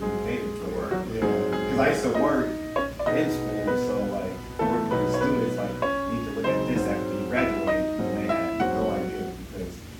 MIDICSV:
0, 0, Header, 1, 2, 480
1, 0, Start_track
1, 0, Tempo, 614754
1, 960, Time_signature, 6, 3, 24, 8
1, 7366, End_track
2, 0, Start_track
2, 0, Title_t, "Upright piano"
2, 0, Program_c, 0, 0
2, 0, Note_on_c, 0, 44, 46
2, 0, Note_on_c, 0, 54, 40
2, 0, Note_on_c, 0, 68, 64
2, 13, Note_on_c, 0, 56, 50
2, 208, Note_off_c, 0, 44, 0
2, 210, Note_off_c, 0, 54, 0
2, 695, Note_off_c, 0, 56, 0
2, 711, Note_on_c, 0, 66, 66
2, 727, Note_on_c, 0, 54, 50
2, 740, Note_off_c, 0, 68, 0
2, 766, Note_off_c, 0, 66, 0
2, 780, Note_off_c, 0, 54, 0
2, 950, Note_on_c, 0, 68, 73
2, 955, Note_on_c, 0, 44, 48
2, 963, Note_on_c, 0, 54, 43
2, 967, Note_on_c, 0, 60, 49
2, 970, Note_on_c, 0, 56, 58
2, 1179, Note_off_c, 0, 68, 0
2, 1188, Note_off_c, 0, 56, 0
2, 1191, Note_on_c, 0, 68, 86
2, 1207, Note_on_c, 0, 56, 54
2, 1646, Note_off_c, 0, 44, 0
2, 1650, Note_off_c, 0, 54, 0
2, 1652, Note_off_c, 0, 56, 0
2, 1652, Note_off_c, 0, 60, 0
2, 1675, Note_on_c, 0, 75, 73
2, 1690, Note_off_c, 0, 68, 0
2, 1693, Note_on_c, 0, 63, 60
2, 2135, Note_off_c, 0, 63, 0
2, 2155, Note_on_c, 0, 73, 79
2, 2172, Note_off_c, 0, 75, 0
2, 2172, Note_on_c, 0, 61, 59
2, 2197, Note_off_c, 0, 73, 0
2, 2213, Note_off_c, 0, 61, 0
2, 2337, Note_on_c, 0, 74, 66
2, 2391, Note_on_c, 0, 75, 84
2, 2395, Note_on_c, 0, 47, 49
2, 2396, Note_off_c, 0, 74, 0
2, 2400, Note_on_c, 0, 68, 43
2, 2405, Note_on_c, 0, 63, 67
2, 2408, Note_on_c, 0, 59, 54
2, 2851, Note_off_c, 0, 63, 0
2, 2868, Note_on_c, 0, 71, 73
2, 2873, Note_off_c, 0, 59, 0
2, 2885, Note_on_c, 0, 59, 60
2, 2890, Note_off_c, 0, 75, 0
2, 3571, Note_off_c, 0, 59, 0
2, 3585, Note_on_c, 0, 69, 74
2, 3596, Note_on_c, 0, 52, 38
2, 3601, Note_on_c, 0, 57, 57
2, 3601, Note_on_c, 0, 59, 47
2, 3615, Note_off_c, 0, 71, 0
2, 3806, Note_off_c, 0, 47, 0
2, 3809, Note_off_c, 0, 68, 0
2, 3814, Note_off_c, 0, 52, 0
2, 3815, Note_off_c, 0, 69, 0
2, 3816, Note_off_c, 0, 59, 0
2, 3824, Note_off_c, 0, 57, 0
2, 3832, Note_on_c, 0, 71, 77
2, 3837, Note_on_c, 0, 47, 49
2, 3841, Note_on_c, 0, 54, 41
2, 3846, Note_on_c, 0, 59, 65
2, 3846, Note_on_c, 0, 63, 50
2, 4012, Note_on_c, 0, 73, 59
2, 4016, Note_off_c, 0, 59, 0
2, 4027, Note_off_c, 0, 71, 0
2, 4066, Note_on_c, 0, 71, 87
2, 4073, Note_off_c, 0, 73, 0
2, 4082, Note_on_c, 0, 59, 62
2, 4521, Note_off_c, 0, 71, 0
2, 4527, Note_off_c, 0, 47, 0
2, 4529, Note_off_c, 0, 54, 0
2, 4529, Note_off_c, 0, 59, 0
2, 4531, Note_off_c, 0, 63, 0
2, 4546, Note_on_c, 0, 73, 77
2, 4562, Note_on_c, 0, 61, 59
2, 5009, Note_off_c, 0, 61, 0
2, 5029, Note_on_c, 0, 72, 93
2, 5034, Note_on_c, 0, 49, 39
2, 5038, Note_on_c, 0, 54, 38
2, 5040, Note_on_c, 0, 63, 45
2, 5045, Note_on_c, 0, 60, 65
2, 5047, Note_off_c, 0, 73, 0
2, 5252, Note_off_c, 0, 49, 0
2, 5254, Note_off_c, 0, 54, 0
2, 5255, Note_off_c, 0, 63, 0
2, 5270, Note_off_c, 0, 60, 0
2, 5273, Note_on_c, 0, 44, 47
2, 5276, Note_on_c, 0, 54, 43
2, 5281, Note_on_c, 0, 60, 55
2, 5753, Note_on_c, 0, 76, 80
2, 5766, Note_on_c, 0, 64, 59
2, 5775, Note_off_c, 0, 72, 0
2, 5965, Note_off_c, 0, 44, 0
2, 5966, Note_off_c, 0, 54, 0
2, 5969, Note_off_c, 0, 60, 0
2, 5986, Note_off_c, 0, 64, 0
2, 5992, Note_on_c, 0, 75, 85
2, 6003, Note_off_c, 0, 76, 0
2, 6006, Note_on_c, 0, 63, 67
2, 6235, Note_on_c, 0, 44, 38
2, 6238, Note_on_c, 0, 54, 34
2, 6240, Note_on_c, 0, 60, 43
2, 6451, Note_off_c, 0, 63, 0
2, 6452, Note_off_c, 0, 44, 0
2, 6454, Note_off_c, 0, 54, 0
2, 6455, Note_off_c, 0, 60, 0
2, 6474, Note_on_c, 0, 76, 91
2, 6487, Note_on_c, 0, 64, 69
2, 6489, Note_off_c, 0, 75, 0
2, 6699, Note_off_c, 0, 76, 0
2, 6706, Note_off_c, 0, 64, 0
2, 6713, Note_on_c, 0, 78, 99
2, 6715, Note_on_c, 0, 44, 49
2, 6719, Note_on_c, 0, 54, 44
2, 6725, Note_on_c, 0, 60, 54
2, 6725, Note_on_c, 0, 66, 69
2, 7035, Note_off_c, 0, 44, 0
2, 7037, Note_off_c, 0, 54, 0
2, 7040, Note_off_c, 0, 60, 0
2, 7224, Note_off_c, 0, 78, 0
2, 7230, Note_off_c, 0, 66, 0
2, 7366, End_track
0, 0, End_of_file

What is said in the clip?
income driven payment plan. Right, right. Yeah, cause I used to work in school, so like, working with students, like, you need to look at this after you graduate, and they had no idea, because